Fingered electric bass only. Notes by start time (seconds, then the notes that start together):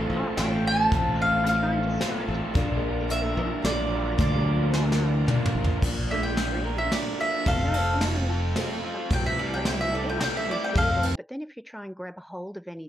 0.10 A1
0.38 A1
0.92 A1
2.28 A1
2.55 A#1
3.37 A#1
3.64 A#1
4.19 D2
5.55 A#1
5.82 A#1
7.47 F1
9.11 C2
10.75 F2